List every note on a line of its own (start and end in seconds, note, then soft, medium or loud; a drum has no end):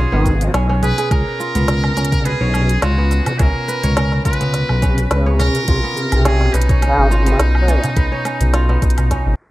0.00 0.12 B3 medium
0.00 0.54 C#4 medium
0.00 1.39 F4 medium
0.00 0.56 G#4 medium
0.00 0.63 B4 medium
0.00 0.70 C#5 medium
0.12 0.49 G#1 loud
0.12 1.55 B3 medium
0.25 kick loud
0.25 closed hi-hat soft
0.25 darbuka tek medium
0.25 shaker medium
0.41 closed hi-hat soft
0.41 darbuka tek medium
0.41 shaker soft
0.54 0.92 B1 medium
0.54 0.69 C#4 medium
0.54 snare loud
0.54 closed hi-hat soft
0.54 low woodblock medium
0.54 shaker soft
0.69 1.11 C#4 medium
0.69 darbuka ka soft
0.69 darbuka tek medium
0.82 0.98 G#4 medium
0.82 1.09 B4 loud
0.82 closed hi-hat soft
0.82 darbuka dum medium
0.82 shaker medium
0.98 2.34 G#4 medium
0.98 closed hi-hat soft
0.98 darbuka ka soft
0.98 darbuka tek medium
0.98 shaker soft
1.11 1.23 C#2 medium
1.11 1.96 C#4 medium
1.11 2.27 A#4 loud
1.11 kick loud
1.11 closed hi-hat medium
1.11 low woodblock medium
1.11 shaker soft
1.40 2.82 F4 medium
1.40 shaker medium
1.55 1.92 C#2 loud
1.55 2.98 B3 medium
1.55 closed hi-hat soft
1.55 darbuka ka soft
1.55 darbuka dum medium
1.55 shaker soft
1.68 snare medium
1.68 closed hi-hat soft
1.68 shaker soft
1.84 snare soft
1.84 low woodblock medium
1.97 2.35 C#2 medium
1.97 2.54 C#4 medium
1.97 closed hi-hat soft
1.97 darbuka tek medium
1.97 shaker medium
2.05 closed hi-hat medium
2.12 kick loud
2.12 closed hi-hat soft
2.12 darbuka ka medium
2.12 darbuka dum medium
2.12 shaker soft
2.25 2.84 G#4 loud
2.25 3.48 B4 medium
2.25 closed hi-hat medium
2.25 darbuka tek medium
2.25 shaker soft
2.41 2.78 B1 loud
2.41 3.56 C#5 medium
2.54 3.39 C#4 medium
2.54 low woodblock medium
2.54 shaker medium
2.69 closed hi-hat soft
2.69 shaker soft
2.82 3.21 C#2 medium
2.82 4.25 F4 medium
2.82 3.41 F#4 medium
2.82 snare medium
2.82 closed hi-hat soft
2.82 shaker soft
2.98 4.40 B3 medium
3.11 closed hi-hat soft
3.11 shaker medium
3.26 closed hi-hat soft
3.26 darbuka tek medium
3.26 darbuka dum medium
3.26 low woodblock medium
3.26 shaker soft
3.39 3.52 C#2 medium
3.39 3.96 C#4 medium
3.39 4.25 A#4 loud
3.39 kick loud
3.39 closed hi-hat medium
3.39 shaker soft
3.68 4.91 B4 medium
3.68 shaker medium
3.83 4.21 C#2 loud
3.83 4.98 C#5 medium
3.83 closed hi-hat soft
3.83 darbuka ka soft
3.83 darbuka dum medium
3.83 shaker soft
3.96 4.82 C#4 medium
3.96 snare medium
3.96 closed hi-hat medium
3.96 low woodblock medium
3.96 shaker soft
4.12 snare soft
4.25 4.64 C#2 medium
4.25 5.68 F4 medium
4.25 5.09 B4 medium
4.25 kick medium
4.25 closed hi-hat soft
4.25 darbuka tek medium
4.25 shaker medium
4.33 closed hi-hat medium
4.41 5.83 B3 medium
4.41 closed hi-hat soft
4.41 darbuka ka medium
4.41 darbuka dum medium
4.41 shaker soft
4.54 snare soft
4.54 closed hi-hat medium
4.54 shaker soft
4.69 5.06 B1 loud
4.69 low woodblock medium
4.82 5.39 C#4 medium
4.82 kick medium
4.82 closed hi-hat soft
4.82 darbuka tek medium
4.82 shaker medium
4.98 closed hi-hat soft
4.98 shaker soft
5.11 5.50 C#2 loud
5.11 6.34 B4 medium
5.11 snare medium
5.11 closed hi-hat soft
5.11 shaker soft
5.26 6.41 C#5 medium
5.26 darbuka ka soft
5.26 darbuka tek medium
5.39 6.25 C#4 medium
5.39 6.27 A#4 loud
5.39 closed hi-hat soft
5.39 darbuka dum medium
5.39 low woodblock medium
5.39 shaker medium
5.55 closed hi-hat soft
5.55 darbuka tek medium
5.55 shaker soft
5.68 5.80 B1 loud
5.68 7.11 F4 medium
5.68 kick loud
5.68 closed hi-hat medium
5.68 shaker soft
5.84 7.26 B3 medium
5.97 shaker medium
6.12 6.49 B1 loud
6.12 closed hi-hat soft
6.12 darbuka ka medium
6.12 darbuka dum medium
6.12 low woodblock medium
6.12 shaker soft
6.25 6.82 C#4 medium
6.25 6.55 G#4 loud
6.25 snare medium
6.25 closed hi-hat medium
6.25 shaker soft
6.41 snare soft
6.54 6.92 B1 medium
6.54 9.36 D#4 medium
6.54 7.77 B4 medium
6.54 closed hi-hat soft
6.54 darbuka tek medium
6.54 shaker medium
6.62 closed hi-hat medium
6.69 7.84 C#5 medium
6.69 kick loud
6.69 closed hi-hat soft
6.69 darbuka ka medium
6.69 darbuka dum medium
6.69 shaker soft
6.82 7.68 C#4 medium
6.82 closed hi-hat medium
6.82 darbuka tek medium
6.82 low woodblock medium
6.82 shaker soft
6.98 7.35 G#1 loud
7.11 8.53 F4 medium
7.11 shaker medium
7.26 8.69 B3 medium
7.26 closed hi-hat soft
7.26 shaker soft
7.39 7.78 B1 medium
7.39 snare medium
7.39 closed hi-hat medium
7.39 shaker soft
7.55 low woodblock medium
7.68 8.25 C#4 medium
7.68 closed hi-hat soft
7.68 shaker medium
7.84 closed hi-hat soft
7.84 darbuka tek medium
7.84 darbuka dum medium
7.84 shaker soft
7.96 8.09 B1 medium
7.96 9.19 B4 medium
7.96 kick loud
7.96 closed hi-hat medium
7.96 shaker soft
8.12 9.27 C#5 medium
8.25 9.11 C#4 medium
8.25 closed hi-hat soft
8.25 low woodblock medium
8.25 shaker medium
8.41 8.78 B1 loud
8.41 closed hi-hat soft
8.41 darbuka ka soft
8.41 darbuka dum medium
8.41 shaker soft
8.54 9.36 F4 medium
8.54 snare medium
8.54 closed hi-hat medium
8.54 shaker soft
8.69 9.36 B3 medium
8.69 snare soft
8.82 9.21 B1 medium
8.82 kick loud
8.82 closed hi-hat soft
8.82 darbuka tek medium
8.82 shaker medium
8.90 closed hi-hat medium
8.98 closed hi-hat soft
8.98 darbuka ka medium
8.98 darbuka dum medium
8.98 low woodblock medium
8.98 shaker soft
9.11 9.36 C#4 medium
9.11 kick medium
9.11 snare soft
9.11 closed hi-hat medium
9.11 shaker soft
9.26 9.36 G#1 loud